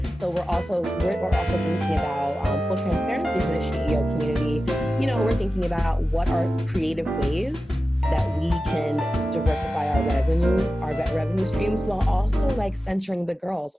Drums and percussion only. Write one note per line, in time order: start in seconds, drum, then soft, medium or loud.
0.04 brush sweep soft
0.04 kick soft
0.04 snare soft
0.20 snare soft
0.36 snare soft
0.52 kick soft
0.52 snare soft
0.52 hi-hat pedal medium
0.84 snare soft
1.00 brush sweep soft
1.00 kick soft
1.00 snare soft
1.32 kick medium
1.32 ride medium
1.49 hi-hat pedal medium
1.80 snare soft
1.96 brush sweep soft
1.96 kick soft
1.96 snare soft
2.44 kick soft
2.44 snare medium
2.44 hi-hat pedal soft
2.76 snare soft
2.91 brush sweep soft
2.91 kick soft
2.91 snare soft
3.39 kick soft
3.39 snare medium
3.39 hi-hat pedal soft
3.72 snare soft
3.87 brush sweep soft
3.87 kick soft
3.87 snare soft
4.20 snare soft
4.35 kick soft
4.35 snare medium
4.35 hi-hat pedal soft
4.68 snare medium
4.68 ride medium
4.83 brush sweep medium
5.30 kick soft
5.30 snare medium
5.30 hi-hat pedal medium
5.62 snare soft
5.78 brush sweep soft
5.78 kick soft
5.78 snare soft
6.26 kick soft
6.26 snare soft
6.26 hi-hat pedal soft
6.58 snare soft
6.74 brush sweep medium
6.74 kick soft
6.74 snare soft
7.22 kick soft
7.22 snare medium
7.22 hi-hat pedal medium
7.54 snare soft
7.69 brush sweep soft
7.69 kick soft
7.69 snare soft
8.18 kick soft
8.18 snare soft
8.18 hi-hat pedal soft
8.50 kick medium
8.50 snare soft
8.66 brush sweep soft
8.66 kick soft
8.66 snare soft
9.14 kick soft
9.14 snare medium
9.14 hi-hat pedal soft
9.46 kick medium
9.46 ride medium
9.62 brush sweep soft
9.94 kick medium
10.09 kick soft
10.09 snare medium
10.09 hi-hat pedal soft
10.58 brush sweep soft
10.58 kick soft
10.58 snare soft
11.06 kick soft
11.06 snare medium
11.06 hi-hat pedal medium
11.37 snare soft
11.53 brush sweep medium
11.53 kick soft
11.53 snare soft
12.01 kick soft
12.01 snare soft
12.01 hi-hat pedal soft
12.33 snare soft
12.49 brush sweep soft
12.49 kick soft
12.49 snare soft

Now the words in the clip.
So we're also we're, we're also thinking about um, full transparency for the SheEO community. You know, we're thinking about what are creative ways that we can diversify our revenue our revenue streams while also like centering the girls